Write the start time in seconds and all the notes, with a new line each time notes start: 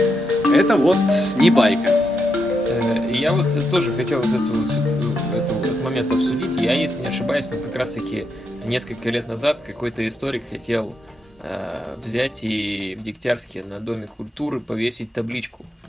Already playing: A#4 D5
0.29 A#4, maracas
0.45 D4, maracas
0.61 A4
0.77 G4
0.93 G3, maracas
1.09 D#5
1.24 maracas
1.40 A#3, maracas
1.55 F5
1.71 maracas
1.87 D5, maracas
2.18 D5, maracas
2.34 F4, maracas
2.50 C5
2.65 A#4, maracas
2.81 A#3, maracas
3.13 maracas
3.28 D3, maracas
3.44 A4
3.60 maracas
3.76 F4, maracas
4.07 F4, maracas
4.23 A3, maracas
4.38 D#4
4.54 D4, maracas
4.69 D3, maracas
4.85 A#4
5.02 maracas
5.16 F3 A4, maracas
5.32 C5
5.48 C5, maracas
5.63 C4 A4, maracas
5.80 A#4
5.95 C4 A4, maracas
6.11 C4 F4, maracas
6.26 G4
6.42 C4 F4, maracas
6.58 F3 F4, maracas
6.74 F3 D5
6.90 A4, maracas
7.05 G3 A#4, maracas
7.21 D5
7.36 D5, maracas
7.52 D4 A#4, maracas
7.68 C5
7.83 D4 A#4
7.99 D4 G4, maracas
8.14 A4
8.30 D4 G4, maracas
8.46 G3 G4, maracas
8.62 G3 D#5
8.77 A#4, maracas
8.93 A#3 D5, maracas
9.08 F5
9.24 F5, maracas
9.40 F4 D5, maracas
9.56 D#5
9.71 F4 D5, maracas
9.86 F4 A#4, maracas
10.03 C5
10.18 F4 A#4, maracas
10.34 A#3 A#4, maracas
10.50 A#3 G5
10.65 D5, maracas
10.81 D3 F4, maracas
10.97 A4
11.12 A4, maracas
11.27 A3 F4, maracas
11.43 G4
11.59 A3 F4, maracas
11.74 A3 D4, maracas
11.90 D#4
12.06 A3 D4, maracas
12.22 D3 D4, maracas
12.37 D3 A#4
12.53 F4, maracas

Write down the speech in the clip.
это вот не байка. Э, Я вот тоже хотел вот эту, вот ситу- эту, этот момент обсудить. Я, если не ошибаюсь, там как раз-таки несколько лет назад какой-то историк хотел э, взять и в Дегтярске на Доме культуры повесить табличку